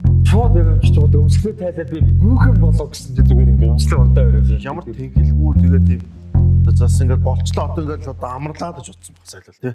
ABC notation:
X:1
M:4/4
L:1/16
Q:"Swing 16ths" 1/4=76
K:Dm
V:1 name="Fingered electric bass" clef=bass
F,,,2 G,,,2 F,,,3 z3 F,,,2 A,,,2 z2 | C,,2 D,,2 C,,3 z3 D,,2 F,,2 z2 | F,,,16 |]